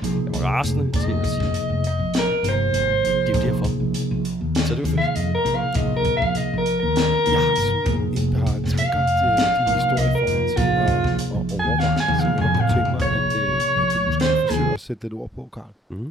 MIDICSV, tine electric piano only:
0, 0, Header, 1, 2, 480
1, 0, Start_track
1, 0, Key_signature, -5, "minor"
1, 0, Tempo, 603015
1, 748, Time_signature, 4, 2, 24, 8
1, 11747, End_track
2, 0, Start_track
2, 0, Title_t, "Tine electric piano"
2, 0, Program_c, 0, 4
2, 22, Note_on_c, 0, 48, 76
2, 24, Note_on_c, 0, 53, 71
2, 30, Note_on_c, 0, 58, 69
2, 30, Note_on_c, 0, 63, 66
2, 35, Note_on_c, 0, 68, 89
2, 379, Note_off_c, 0, 48, 0
2, 379, Note_off_c, 0, 53, 0
2, 382, Note_off_c, 0, 58, 0
2, 382, Note_off_c, 0, 63, 0
2, 385, Note_off_c, 0, 68, 0
2, 495, Note_on_c, 0, 48, 61
2, 501, Note_on_c, 0, 53, 60
2, 505, Note_on_c, 0, 58, 59
2, 505, Note_on_c, 0, 63, 56
2, 509, Note_on_c, 0, 68, 78
2, 680, Note_off_c, 0, 48, 0
2, 683, Note_off_c, 0, 53, 0
2, 684, Note_off_c, 0, 58, 0
2, 684, Note_off_c, 0, 63, 0
2, 687, Note_off_c, 0, 68, 0
2, 738, Note_on_c, 0, 48, 78
2, 744, Note_on_c, 0, 53, 64
2, 746, Note_on_c, 0, 58, 69
2, 749, Note_on_c, 0, 63, 65
2, 753, Note_on_c, 0, 68, 80
2, 1435, Note_off_c, 0, 48, 0
2, 1438, Note_off_c, 0, 53, 0
2, 1439, Note_off_c, 0, 58, 0
2, 1440, Note_off_c, 0, 63, 0
2, 1442, Note_off_c, 0, 68, 0
2, 1938, Note_on_c, 0, 48, 61
2, 1943, Note_on_c, 0, 53, 59
2, 1943, Note_on_c, 0, 58, 58
2, 1945, Note_on_c, 0, 63, 63
2, 1949, Note_on_c, 0, 67, 67
2, 2297, Note_off_c, 0, 48, 0
2, 2299, Note_off_c, 0, 53, 0
2, 2299, Note_off_c, 0, 58, 0
2, 2300, Note_off_c, 0, 63, 0
2, 2302, Note_off_c, 0, 67, 0
2, 2424, Note_on_c, 0, 48, 59
2, 2429, Note_on_c, 0, 53, 53
2, 2429, Note_on_c, 0, 58, 49
2, 2438, Note_on_c, 0, 63, 53
2, 2440, Note_on_c, 0, 68, 68
2, 2604, Note_off_c, 0, 48, 0
2, 2607, Note_off_c, 0, 53, 0
2, 2607, Note_off_c, 0, 58, 0
2, 2611, Note_off_c, 0, 63, 0
2, 2613, Note_off_c, 0, 68, 0
2, 2653, Note_on_c, 0, 48, 84
2, 2656, Note_on_c, 0, 58, 82
2, 2658, Note_on_c, 0, 53, 77
2, 2660, Note_on_c, 0, 63, 86
2, 2665, Note_on_c, 0, 68, 93
2, 3352, Note_off_c, 0, 48, 0
2, 3353, Note_off_c, 0, 58, 0
2, 3354, Note_off_c, 0, 53, 0
2, 3355, Note_off_c, 0, 63, 0
2, 3358, Note_off_c, 0, 68, 0
2, 3856, Note_on_c, 0, 48, 64
2, 3863, Note_on_c, 0, 53, 55
2, 3865, Note_on_c, 0, 58, 59
2, 3867, Note_on_c, 0, 68, 72
2, 3869, Note_on_c, 0, 63, 56
2, 4215, Note_off_c, 0, 48, 0
2, 4218, Note_off_c, 0, 53, 0
2, 4219, Note_off_c, 0, 58, 0
2, 4221, Note_off_c, 0, 63, 0
2, 4221, Note_off_c, 0, 68, 0
2, 4333, Note_on_c, 0, 48, 59
2, 4334, Note_on_c, 0, 58, 57
2, 4335, Note_on_c, 0, 53, 52
2, 4340, Note_on_c, 0, 68, 58
2, 4342, Note_on_c, 0, 63, 56
2, 4518, Note_off_c, 0, 48, 0
2, 4519, Note_off_c, 0, 53, 0
2, 4519, Note_off_c, 0, 58, 0
2, 4522, Note_off_c, 0, 63, 0
2, 4522, Note_off_c, 0, 68, 0
2, 4568, Note_on_c, 0, 48, 79
2, 4570, Note_on_c, 0, 53, 70
2, 4572, Note_on_c, 0, 58, 69
2, 4575, Note_on_c, 0, 68, 84
2, 4577, Note_on_c, 0, 63, 65
2, 5268, Note_off_c, 0, 48, 0
2, 5269, Note_off_c, 0, 53, 0
2, 5270, Note_off_c, 0, 58, 0
2, 5272, Note_off_c, 0, 63, 0
2, 5272, Note_off_c, 0, 68, 0
2, 5766, Note_on_c, 0, 48, 65
2, 5768, Note_on_c, 0, 53, 60
2, 5772, Note_on_c, 0, 58, 62
2, 5775, Note_on_c, 0, 63, 63
2, 5778, Note_on_c, 0, 70, 73
2, 6129, Note_off_c, 0, 48, 0
2, 6130, Note_off_c, 0, 53, 0
2, 6132, Note_off_c, 0, 58, 0
2, 6133, Note_off_c, 0, 63, 0
2, 6135, Note_off_c, 0, 70, 0
2, 6243, Note_on_c, 0, 48, 79
2, 6248, Note_on_c, 0, 53, 76
2, 6254, Note_on_c, 0, 63, 69
2, 6255, Note_on_c, 0, 58, 79
2, 6258, Note_on_c, 0, 68, 94
2, 7025, Note_off_c, 0, 48, 0
2, 7028, Note_off_c, 0, 53, 0
2, 7031, Note_off_c, 0, 58, 0
2, 7031, Note_off_c, 0, 63, 0
2, 7032, Note_off_c, 0, 68, 0
2, 7688, Note_on_c, 0, 48, 83
2, 7689, Note_on_c, 0, 53, 78
2, 7692, Note_on_c, 0, 58, 74
2, 7694, Note_on_c, 0, 63, 69
2, 7700, Note_on_c, 0, 70, 81
2, 8049, Note_off_c, 0, 48, 0
2, 8049, Note_off_c, 0, 53, 0
2, 8050, Note_off_c, 0, 58, 0
2, 8052, Note_off_c, 0, 63, 0
2, 8054, Note_off_c, 0, 70, 0
2, 8170, Note_on_c, 0, 48, 57
2, 8175, Note_on_c, 0, 53, 54
2, 8175, Note_on_c, 0, 58, 54
2, 8179, Note_on_c, 0, 63, 56
2, 8183, Note_on_c, 0, 65, 71
2, 8354, Note_off_c, 0, 48, 0
2, 8356, Note_off_c, 0, 53, 0
2, 8356, Note_off_c, 0, 58, 0
2, 8359, Note_off_c, 0, 63, 0
2, 8361, Note_off_c, 0, 65, 0
2, 8407, Note_on_c, 0, 48, 72
2, 8414, Note_on_c, 0, 53, 70
2, 8415, Note_on_c, 0, 58, 73
2, 8421, Note_on_c, 0, 63, 71
2, 8421, Note_on_c, 0, 68, 86
2, 9105, Note_off_c, 0, 48, 0
2, 9109, Note_off_c, 0, 53, 0
2, 9109, Note_off_c, 0, 58, 0
2, 9112, Note_off_c, 0, 63, 0
2, 9112, Note_off_c, 0, 68, 0
2, 9616, Note_on_c, 0, 48, 67
2, 9620, Note_on_c, 0, 53, 67
2, 9623, Note_on_c, 0, 58, 60
2, 9626, Note_on_c, 0, 63, 59
2, 9629, Note_on_c, 0, 68, 76
2, 9972, Note_off_c, 0, 48, 0
2, 9974, Note_off_c, 0, 53, 0
2, 9976, Note_off_c, 0, 58, 0
2, 9977, Note_off_c, 0, 63, 0
2, 9979, Note_off_c, 0, 68, 0
2, 10097, Note_on_c, 0, 53, 57
2, 10098, Note_on_c, 0, 48, 59
2, 10101, Note_on_c, 0, 58, 58
2, 10102, Note_on_c, 0, 63, 55
2, 10106, Note_on_c, 0, 68, 63
2, 10277, Note_off_c, 0, 53, 0
2, 10278, Note_off_c, 0, 48, 0
2, 10279, Note_off_c, 0, 58, 0
2, 10280, Note_off_c, 0, 63, 0
2, 10282, Note_off_c, 0, 68, 0
2, 10342, Note_on_c, 0, 48, 73
2, 10345, Note_on_c, 0, 58, 58
2, 10348, Note_on_c, 0, 53, 60
2, 10349, Note_on_c, 0, 63, 61
2, 10351, Note_on_c, 0, 68, 70
2, 11034, Note_off_c, 0, 48, 0
2, 11036, Note_off_c, 0, 58, 0
2, 11037, Note_off_c, 0, 53, 0
2, 11038, Note_off_c, 0, 63, 0
2, 11039, Note_off_c, 0, 68, 0
2, 11537, Note_on_c, 0, 48, 60
2, 11541, Note_on_c, 0, 53, 54
2, 11546, Note_on_c, 0, 58, 55
2, 11546, Note_on_c, 0, 63, 51
2, 11551, Note_on_c, 0, 65, 63
2, 11747, Note_off_c, 0, 48, 0
2, 11747, Note_off_c, 0, 53, 0
2, 11747, Note_off_c, 0, 58, 0
2, 11747, Note_off_c, 0, 63, 0
2, 11747, Note_off_c, 0, 65, 0
2, 11747, End_track
0, 0, End_of_file